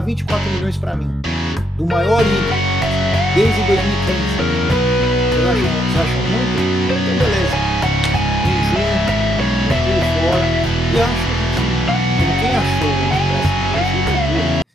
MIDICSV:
0, 0, Header, 1, 5, 480
1, 0, Start_track
1, 0, Tempo, 625652
1, 1682, Time_signature, 4, 2, 24, 8
1, 11217, End_track
2, 0, Start_track
2, 0, Title_t, "Lead electric guitar"
2, 0, Program_c, 0, 29
2, 1467, Note_on_c, 0, 70, 94
2, 1929, Note_on_c, 0, 78, 96
2, 1950, Note_off_c, 0, 70, 0
2, 2165, Note_off_c, 0, 78, 0
2, 2168, Note_on_c, 0, 76, 106
2, 2390, Note_off_c, 0, 76, 0
2, 2412, Note_on_c, 0, 78, 98
2, 2899, Note_on_c, 0, 73, 91
2, 2903, Note_off_c, 0, 78, 0
2, 3130, Note_off_c, 0, 73, 0
2, 3139, Note_on_c, 0, 73, 96
2, 3356, Note_off_c, 0, 73, 0
2, 3373, Note_on_c, 0, 70, 81
2, 3602, Note_on_c, 0, 71, 100
2, 3616, Note_off_c, 0, 70, 0
2, 3851, Note_off_c, 0, 71, 0
2, 3865, Note_on_c, 0, 71, 87
2, 4304, Note_off_c, 0, 71, 0
2, 5297, Note_on_c, 0, 73, 97
2, 5775, Note_on_c, 0, 80, 111
2, 5784, Note_off_c, 0, 73, 0
2, 6008, Note_off_c, 0, 80, 0
2, 6011, Note_on_c, 0, 78, 116
2, 6231, Note_off_c, 0, 78, 0
2, 6254, Note_on_c, 0, 80, 102
2, 6720, Note_on_c, 0, 76, 94
2, 6742, Note_off_c, 0, 80, 0
2, 6944, Note_off_c, 0, 76, 0
2, 6974, Note_on_c, 0, 76, 104
2, 7210, Note_off_c, 0, 76, 0
2, 7213, Note_on_c, 0, 73, 86
2, 7450, Note_off_c, 0, 73, 0
2, 7453, Note_on_c, 0, 76, 93
2, 7686, Note_off_c, 0, 76, 0
2, 7695, Note_on_c, 0, 76, 86
2, 8137, Note_off_c, 0, 76, 0
2, 9119, Note_on_c, 0, 78, 110
2, 9587, Note_on_c, 0, 80, 121
2, 9613, Note_off_c, 0, 78, 0
2, 10055, Note_off_c, 0, 80, 0
2, 10064, Note_on_c, 0, 80, 119
2, 10541, Note_on_c, 0, 78, 107
2, 10565, Note_off_c, 0, 80, 0
2, 10924, Note_off_c, 0, 78, 0
2, 10924, Note_on_c, 0, 76, 107
2, 11018, Note_off_c, 0, 76, 0
2, 11021, Note_on_c, 0, 76, 97
2, 11217, Note_off_c, 0, 76, 0
2, 11217, End_track
3, 0, Start_track
3, 0, Title_t, "Distorted electric guitar"
3, 0, Program_c, 1, 30
3, 227, Note_on_c, 1, 42, 90
3, 230, Note_on_c, 1, 49, 91
3, 236, Note_on_c, 1, 54, 100
3, 424, Note_off_c, 1, 42, 0
3, 425, Note_off_c, 1, 49, 0
3, 428, Note_off_c, 1, 54, 0
3, 954, Note_on_c, 1, 42, 88
3, 956, Note_on_c, 1, 49, 95
3, 960, Note_on_c, 1, 54, 92
3, 1149, Note_off_c, 1, 42, 0
3, 1150, Note_off_c, 1, 49, 0
3, 1152, Note_off_c, 1, 54, 0
3, 1681, Note_on_c, 1, 42, 102
3, 1685, Note_on_c, 1, 49, 95
3, 1687, Note_on_c, 1, 54, 116
3, 1908, Note_off_c, 1, 42, 0
3, 1909, Note_off_c, 1, 49, 0
3, 1917, Note_on_c, 1, 42, 89
3, 1918, Note_on_c, 1, 49, 91
3, 1921, Note_off_c, 1, 54, 0
3, 1924, Note_on_c, 1, 54, 104
3, 2153, Note_off_c, 1, 42, 0
3, 2160, Note_off_c, 1, 49, 0
3, 2162, Note_on_c, 1, 42, 80
3, 2168, Note_off_c, 1, 54, 0
3, 2169, Note_on_c, 1, 49, 94
3, 2171, Note_on_c, 1, 54, 88
3, 2393, Note_off_c, 1, 42, 0
3, 2394, Note_off_c, 1, 49, 0
3, 2402, Note_on_c, 1, 42, 93
3, 2403, Note_on_c, 1, 49, 91
3, 2406, Note_off_c, 1, 54, 0
3, 2409, Note_on_c, 1, 54, 96
3, 2635, Note_off_c, 1, 42, 0
3, 2637, Note_off_c, 1, 49, 0
3, 2641, Note_off_c, 1, 54, 0
3, 2645, Note_on_c, 1, 42, 108
3, 2646, Note_on_c, 1, 49, 101
3, 2650, Note_on_c, 1, 54, 121
3, 2879, Note_off_c, 1, 42, 0
3, 2885, Note_off_c, 1, 49, 0
3, 2888, Note_off_c, 1, 54, 0
3, 2888, Note_on_c, 1, 42, 93
3, 2894, Note_on_c, 1, 49, 96
3, 2897, Note_on_c, 1, 54, 98
3, 3119, Note_off_c, 1, 42, 0
3, 3122, Note_off_c, 1, 49, 0
3, 3127, Note_off_c, 1, 54, 0
3, 3128, Note_on_c, 1, 42, 85
3, 3131, Note_on_c, 1, 49, 92
3, 3137, Note_on_c, 1, 54, 93
3, 3350, Note_off_c, 1, 42, 0
3, 3355, Note_off_c, 1, 49, 0
3, 3359, Note_on_c, 1, 42, 71
3, 3360, Note_off_c, 1, 54, 0
3, 3364, Note_on_c, 1, 49, 86
3, 3369, Note_on_c, 1, 54, 93
3, 3588, Note_off_c, 1, 42, 0
3, 3591, Note_off_c, 1, 49, 0
3, 3593, Note_off_c, 1, 54, 0
3, 3607, Note_on_c, 1, 47, 105
3, 3612, Note_on_c, 1, 54, 97
3, 3615, Note_on_c, 1, 59, 101
3, 3833, Note_off_c, 1, 47, 0
3, 3835, Note_off_c, 1, 54, 0
3, 3841, Note_off_c, 1, 59, 0
3, 3842, Note_on_c, 1, 47, 91
3, 3845, Note_on_c, 1, 54, 93
3, 3850, Note_on_c, 1, 59, 106
3, 4066, Note_off_c, 1, 47, 0
3, 4071, Note_off_c, 1, 54, 0
3, 4073, Note_off_c, 1, 59, 0
3, 4075, Note_on_c, 1, 47, 91
3, 4080, Note_on_c, 1, 54, 96
3, 4082, Note_on_c, 1, 59, 99
3, 4311, Note_off_c, 1, 47, 0
3, 4316, Note_off_c, 1, 54, 0
3, 4316, Note_off_c, 1, 59, 0
3, 4320, Note_on_c, 1, 47, 90
3, 4325, Note_on_c, 1, 54, 98
3, 4325, Note_on_c, 1, 59, 100
3, 4547, Note_off_c, 1, 47, 0
3, 4554, Note_off_c, 1, 54, 0
3, 4556, Note_off_c, 1, 59, 0
3, 4556, Note_on_c, 1, 47, 113
3, 4564, Note_on_c, 1, 54, 109
3, 4565, Note_on_c, 1, 59, 127
3, 4783, Note_off_c, 1, 47, 0
3, 4787, Note_off_c, 1, 54, 0
3, 4789, Note_off_c, 1, 59, 0
3, 4792, Note_on_c, 1, 47, 86
3, 4796, Note_on_c, 1, 54, 97
3, 4798, Note_on_c, 1, 59, 94
3, 5031, Note_off_c, 1, 47, 0
3, 5035, Note_off_c, 1, 54, 0
3, 5038, Note_off_c, 1, 59, 0
3, 5040, Note_on_c, 1, 47, 76
3, 5045, Note_on_c, 1, 54, 86
3, 5047, Note_on_c, 1, 59, 94
3, 5271, Note_off_c, 1, 47, 0
3, 5274, Note_off_c, 1, 54, 0
3, 5277, Note_off_c, 1, 59, 0
3, 5280, Note_on_c, 1, 47, 89
3, 5283, Note_on_c, 1, 54, 91
3, 5286, Note_on_c, 1, 59, 86
3, 5508, Note_off_c, 1, 47, 0
3, 5509, Note_off_c, 1, 54, 0
3, 5511, Note_off_c, 1, 59, 0
3, 5512, Note_on_c, 1, 37, 95
3, 5512, Note_on_c, 1, 44, 104
3, 5518, Note_on_c, 1, 49, 114
3, 5744, Note_off_c, 1, 37, 0
3, 5746, Note_off_c, 1, 44, 0
3, 5750, Note_off_c, 1, 49, 0
3, 5753, Note_on_c, 1, 37, 92
3, 5755, Note_on_c, 1, 44, 100
3, 5760, Note_on_c, 1, 49, 112
3, 5983, Note_off_c, 1, 37, 0
3, 5987, Note_off_c, 1, 44, 0
3, 5990, Note_off_c, 1, 49, 0
3, 5992, Note_on_c, 1, 37, 82
3, 5996, Note_on_c, 1, 44, 89
3, 5999, Note_on_c, 1, 49, 102
3, 6222, Note_off_c, 1, 37, 0
3, 6229, Note_off_c, 1, 44, 0
3, 6231, Note_on_c, 1, 37, 85
3, 6235, Note_off_c, 1, 49, 0
3, 6239, Note_on_c, 1, 44, 93
3, 6244, Note_on_c, 1, 49, 101
3, 6464, Note_off_c, 1, 37, 0
3, 6467, Note_off_c, 1, 44, 0
3, 6472, Note_off_c, 1, 49, 0
3, 6473, Note_on_c, 1, 37, 89
3, 6477, Note_on_c, 1, 44, 112
3, 6481, Note_on_c, 1, 49, 115
3, 6704, Note_off_c, 1, 37, 0
3, 6706, Note_off_c, 1, 44, 0
3, 6711, Note_off_c, 1, 49, 0
3, 6713, Note_on_c, 1, 37, 85
3, 6715, Note_on_c, 1, 44, 89
3, 6721, Note_on_c, 1, 49, 98
3, 6942, Note_off_c, 1, 37, 0
3, 6945, Note_off_c, 1, 44, 0
3, 6949, Note_off_c, 1, 49, 0
3, 6951, Note_on_c, 1, 37, 86
3, 6954, Note_on_c, 1, 44, 86
3, 6959, Note_on_c, 1, 49, 85
3, 7184, Note_off_c, 1, 37, 0
3, 7186, Note_off_c, 1, 44, 0
3, 7191, Note_off_c, 1, 49, 0
3, 7193, Note_on_c, 1, 37, 82
3, 7195, Note_on_c, 1, 44, 96
3, 7200, Note_on_c, 1, 49, 101
3, 7423, Note_off_c, 1, 37, 0
3, 7424, Note_off_c, 1, 44, 0
3, 7426, Note_off_c, 1, 49, 0
3, 7428, Note_on_c, 1, 40, 103
3, 7436, Note_on_c, 1, 47, 94
3, 7438, Note_on_c, 1, 52, 98
3, 7667, Note_off_c, 1, 40, 0
3, 7673, Note_off_c, 1, 47, 0
3, 7674, Note_off_c, 1, 52, 0
3, 7676, Note_on_c, 1, 40, 84
3, 7683, Note_on_c, 1, 47, 91
3, 7683, Note_on_c, 1, 52, 92
3, 7911, Note_off_c, 1, 40, 0
3, 7911, Note_off_c, 1, 47, 0
3, 7915, Note_off_c, 1, 52, 0
3, 7920, Note_on_c, 1, 40, 91
3, 7921, Note_on_c, 1, 47, 100
3, 7925, Note_on_c, 1, 52, 90
3, 8150, Note_off_c, 1, 40, 0
3, 8154, Note_off_c, 1, 47, 0
3, 8157, Note_off_c, 1, 52, 0
3, 8159, Note_on_c, 1, 40, 100
3, 8163, Note_on_c, 1, 47, 84
3, 8166, Note_on_c, 1, 52, 100
3, 8388, Note_off_c, 1, 40, 0
3, 8392, Note_off_c, 1, 47, 0
3, 8395, Note_off_c, 1, 52, 0
3, 8398, Note_on_c, 1, 40, 91
3, 8401, Note_on_c, 1, 47, 112
3, 8404, Note_on_c, 1, 52, 123
3, 8625, Note_off_c, 1, 40, 0
3, 8629, Note_off_c, 1, 47, 0
3, 8634, Note_off_c, 1, 52, 0
3, 8635, Note_on_c, 1, 40, 79
3, 8638, Note_on_c, 1, 47, 96
3, 8643, Note_on_c, 1, 52, 83
3, 8863, Note_off_c, 1, 40, 0
3, 8867, Note_off_c, 1, 47, 0
3, 8871, Note_off_c, 1, 52, 0
3, 8872, Note_on_c, 1, 40, 75
3, 8877, Note_on_c, 1, 47, 78
3, 8880, Note_on_c, 1, 52, 92
3, 9104, Note_off_c, 1, 40, 0
3, 9105, Note_off_c, 1, 47, 0
3, 9112, Note_off_c, 1, 52, 0
3, 9113, Note_on_c, 1, 40, 76
3, 9114, Note_on_c, 1, 47, 77
3, 9121, Note_on_c, 1, 52, 91
3, 9341, Note_off_c, 1, 40, 0
3, 9342, Note_off_c, 1, 47, 0
3, 9346, Note_off_c, 1, 52, 0
3, 9348, Note_on_c, 1, 42, 104
3, 9354, Note_on_c, 1, 49, 105
3, 9360, Note_on_c, 1, 54, 109
3, 9584, Note_off_c, 1, 42, 0
3, 9589, Note_off_c, 1, 49, 0
3, 9594, Note_on_c, 1, 42, 88
3, 9598, Note_on_c, 1, 49, 94
3, 9599, Note_off_c, 1, 54, 0
3, 9602, Note_on_c, 1, 54, 91
3, 9821, Note_off_c, 1, 42, 0
3, 9823, Note_off_c, 1, 49, 0
3, 9830, Note_on_c, 1, 42, 83
3, 9832, Note_off_c, 1, 54, 0
3, 9832, Note_on_c, 1, 49, 88
3, 9835, Note_on_c, 1, 54, 96
3, 10056, Note_off_c, 1, 42, 0
3, 10060, Note_off_c, 1, 49, 0
3, 10065, Note_on_c, 1, 42, 90
3, 10068, Note_off_c, 1, 54, 0
3, 10069, Note_on_c, 1, 49, 91
3, 10071, Note_on_c, 1, 54, 93
3, 10298, Note_off_c, 1, 42, 0
3, 10302, Note_off_c, 1, 49, 0
3, 10307, Note_off_c, 1, 54, 0
3, 10307, Note_on_c, 1, 42, 97
3, 10311, Note_on_c, 1, 49, 107
3, 10317, Note_on_c, 1, 54, 127
3, 10543, Note_off_c, 1, 42, 0
3, 10546, Note_off_c, 1, 49, 0
3, 10550, Note_off_c, 1, 54, 0
3, 10552, Note_on_c, 1, 42, 90
3, 10556, Note_on_c, 1, 49, 86
3, 10559, Note_on_c, 1, 54, 99
3, 10787, Note_off_c, 1, 42, 0
3, 10792, Note_off_c, 1, 49, 0
3, 10794, Note_off_c, 1, 54, 0
3, 10796, Note_on_c, 1, 42, 88
3, 10802, Note_on_c, 1, 49, 80
3, 10803, Note_on_c, 1, 54, 92
3, 11018, Note_off_c, 1, 42, 0
3, 11022, Note_off_c, 1, 49, 0
3, 11025, Note_off_c, 1, 54, 0
3, 11027, Note_on_c, 1, 42, 83
3, 11031, Note_on_c, 1, 49, 99
3, 11034, Note_on_c, 1, 54, 97
3, 11217, Note_off_c, 1, 42, 0
3, 11217, Note_off_c, 1, 49, 0
3, 11217, Note_off_c, 1, 54, 0
3, 11217, End_track
4, 0, Start_track
4, 0, Title_t, "Picked electric bass"
4, 0, Program_c, 2, 34
4, 0, Note_on_c, 2, 30, 88
4, 192, Note_off_c, 2, 30, 0
4, 230, Note_on_c, 2, 30, 82
4, 435, Note_off_c, 2, 30, 0
4, 472, Note_on_c, 2, 30, 91
4, 677, Note_off_c, 2, 30, 0
4, 714, Note_on_c, 2, 37, 89
4, 918, Note_off_c, 2, 37, 0
4, 962, Note_on_c, 2, 40, 84
4, 1164, Note_off_c, 2, 40, 0
4, 1201, Note_on_c, 2, 30, 88
4, 1404, Note_off_c, 2, 30, 0
4, 1440, Note_on_c, 2, 30, 79
4, 1683, Note_off_c, 2, 30, 0
4, 1686, Note_on_c, 2, 30, 93
4, 1898, Note_off_c, 2, 30, 0
4, 1912, Note_on_c, 2, 30, 84
4, 2131, Note_off_c, 2, 30, 0
4, 2157, Note_on_c, 2, 30, 82
4, 2587, Note_off_c, 2, 30, 0
4, 2646, Note_on_c, 2, 30, 91
4, 2859, Note_off_c, 2, 30, 0
4, 2889, Note_on_c, 2, 30, 99
4, 3101, Note_off_c, 2, 30, 0
4, 3131, Note_on_c, 2, 37, 88
4, 3342, Note_off_c, 2, 37, 0
4, 3370, Note_on_c, 2, 40, 85
4, 3582, Note_off_c, 2, 40, 0
4, 3604, Note_on_c, 2, 35, 98
4, 3818, Note_off_c, 2, 35, 0
4, 3840, Note_on_c, 2, 35, 91
4, 4055, Note_off_c, 2, 35, 0
4, 4087, Note_on_c, 2, 35, 86
4, 4299, Note_off_c, 2, 35, 0
4, 4327, Note_on_c, 2, 35, 110
4, 4539, Note_off_c, 2, 35, 0
4, 4566, Note_on_c, 2, 35, 91
4, 4779, Note_off_c, 2, 35, 0
4, 4808, Note_on_c, 2, 35, 98
4, 5020, Note_off_c, 2, 35, 0
4, 5050, Note_on_c, 2, 42, 92
4, 5261, Note_off_c, 2, 42, 0
4, 5285, Note_on_c, 2, 42, 94
4, 5498, Note_off_c, 2, 42, 0
4, 5526, Note_on_c, 2, 25, 104
4, 5738, Note_off_c, 2, 25, 0
4, 5763, Note_on_c, 2, 25, 98
4, 5976, Note_off_c, 2, 25, 0
4, 6009, Note_on_c, 2, 25, 101
4, 6433, Note_off_c, 2, 25, 0
4, 6483, Note_on_c, 2, 25, 91
4, 6696, Note_off_c, 2, 25, 0
4, 6723, Note_on_c, 2, 25, 95
4, 6936, Note_off_c, 2, 25, 0
4, 6964, Note_on_c, 2, 32, 99
4, 7177, Note_off_c, 2, 32, 0
4, 7205, Note_on_c, 2, 35, 88
4, 7417, Note_off_c, 2, 35, 0
4, 7442, Note_on_c, 2, 28, 102
4, 7655, Note_off_c, 2, 28, 0
4, 7673, Note_on_c, 2, 28, 92
4, 7890, Note_off_c, 2, 28, 0
4, 7921, Note_on_c, 2, 28, 87
4, 8134, Note_off_c, 2, 28, 0
4, 8160, Note_on_c, 2, 28, 106
4, 8373, Note_off_c, 2, 28, 0
4, 8400, Note_on_c, 2, 28, 90
4, 8613, Note_off_c, 2, 28, 0
4, 8637, Note_on_c, 2, 28, 95
4, 8851, Note_off_c, 2, 28, 0
4, 8878, Note_on_c, 2, 35, 94
4, 9092, Note_off_c, 2, 35, 0
4, 9117, Note_on_c, 2, 35, 89
4, 9353, Note_on_c, 2, 30, 98
4, 9365, Note_off_c, 2, 35, 0
4, 9569, Note_off_c, 2, 30, 0
4, 9595, Note_on_c, 2, 30, 97
4, 9809, Note_off_c, 2, 30, 0
4, 9829, Note_on_c, 2, 30, 87
4, 10259, Note_off_c, 2, 30, 0
4, 10315, Note_on_c, 2, 30, 97
4, 10529, Note_off_c, 2, 30, 0
4, 10550, Note_on_c, 2, 30, 97
4, 10766, Note_off_c, 2, 30, 0
4, 10785, Note_on_c, 2, 37, 94
4, 11003, Note_off_c, 2, 37, 0
4, 11028, Note_on_c, 2, 40, 85
4, 11217, Note_off_c, 2, 40, 0
4, 11217, End_track
5, 0, Start_track
5, 0, Title_t, "Cajon"
5, 232, Note_on_c, 9, 38, 94
5, 309, Note_off_c, 9, 38, 0
5, 1202, Note_on_c, 9, 38, 105
5, 1278, Note_off_c, 9, 38, 0
5, 1685, Note_on_c, 9, 36, 112
5, 1761, Note_off_c, 9, 36, 0
5, 2163, Note_on_c, 9, 38, 111
5, 2240, Note_off_c, 9, 38, 0
5, 2407, Note_on_c, 9, 36, 76
5, 2484, Note_off_c, 9, 36, 0
5, 2648, Note_on_c, 9, 36, 113
5, 2724, Note_off_c, 9, 36, 0
5, 3124, Note_on_c, 9, 38, 121
5, 3201, Note_off_c, 9, 38, 0
5, 3485, Note_on_c, 9, 38, 34
5, 3562, Note_off_c, 9, 38, 0
5, 3607, Note_on_c, 9, 36, 121
5, 3683, Note_off_c, 9, 36, 0
5, 4082, Note_on_c, 9, 38, 104
5, 4158, Note_off_c, 9, 38, 0
5, 4328, Note_on_c, 9, 36, 77
5, 4404, Note_off_c, 9, 36, 0
5, 4570, Note_on_c, 9, 36, 117
5, 4646, Note_off_c, 9, 36, 0
5, 5046, Note_on_c, 9, 38, 117
5, 5123, Note_off_c, 9, 38, 0
5, 5410, Note_on_c, 9, 38, 35
5, 5487, Note_off_c, 9, 38, 0
5, 5527, Note_on_c, 9, 36, 118
5, 5604, Note_off_c, 9, 36, 0
5, 6002, Note_on_c, 9, 38, 108
5, 6078, Note_off_c, 9, 38, 0
5, 6246, Note_on_c, 9, 36, 76
5, 6323, Note_off_c, 9, 36, 0
5, 6485, Note_on_c, 9, 36, 113
5, 6561, Note_off_c, 9, 36, 0
5, 6964, Note_on_c, 9, 38, 114
5, 7041, Note_off_c, 9, 38, 0
5, 7323, Note_on_c, 9, 38, 32
5, 7400, Note_off_c, 9, 38, 0
5, 7443, Note_on_c, 9, 36, 117
5, 7520, Note_off_c, 9, 36, 0
5, 7922, Note_on_c, 9, 38, 106
5, 7998, Note_off_c, 9, 38, 0
5, 8160, Note_on_c, 9, 36, 73
5, 8237, Note_off_c, 9, 36, 0
5, 8399, Note_on_c, 9, 36, 117
5, 8475, Note_off_c, 9, 36, 0
5, 8877, Note_on_c, 9, 38, 124
5, 8954, Note_off_c, 9, 38, 0
5, 9236, Note_on_c, 9, 38, 35
5, 9313, Note_off_c, 9, 38, 0
5, 9357, Note_on_c, 9, 36, 112
5, 9433, Note_off_c, 9, 36, 0
5, 9832, Note_on_c, 9, 38, 105
5, 9909, Note_off_c, 9, 38, 0
5, 10076, Note_on_c, 9, 36, 73
5, 10153, Note_off_c, 9, 36, 0
5, 10317, Note_on_c, 9, 36, 112
5, 10393, Note_off_c, 9, 36, 0
5, 10794, Note_on_c, 9, 38, 121
5, 10871, Note_off_c, 9, 38, 0
5, 11157, Note_on_c, 9, 38, 31
5, 11217, Note_off_c, 9, 38, 0
5, 11217, End_track
0, 0, End_of_file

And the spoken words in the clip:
24 milhões para mim, do maior ídolo, Sim. desde 2015. Vocês acham, vocês acham muito? Então, beleza. Em junho, eu pulo fora e acho outro time. Como quem achou o empréstimo dele foi o André Cury.